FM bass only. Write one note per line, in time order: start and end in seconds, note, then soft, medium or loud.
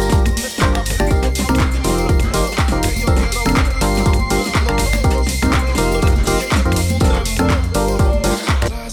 0.00 0.10 G1 loud
0.12 0.21 G1 medium
0.62 0.97 G1 loud
1.00 1.09 G1 loud
1.11 1.46 C2 loud
1.49 1.82 C2 loud
1.84 2.07 F1 loud
2.09 2.32 F1 loud
2.34 2.42 F1 loud
2.72 3.05 F1 medium
3.07 3.43 F1 loud
3.46 3.79 F1 loud
3.81 4.04 G1 loud
4.06 4.28 G1 loud
4.30 4.39 G1 loud
4.69 5.02 G1 loud
5.04 5.40 C2 loud
5.42 5.76 C2 loud
5.78 6.00 F1 loud
6.03 6.25 F1 loud
6.27 6.35 F1 loud
6.65 6.99 F2 loud
7.01 7.36 F1 medium
7.39 7.72 F2 loud
7.75 7.97 G1 loud
7.99 8.22 G1 medium
8.24 8.32 G1 loud
8.62 8.68 G2 loud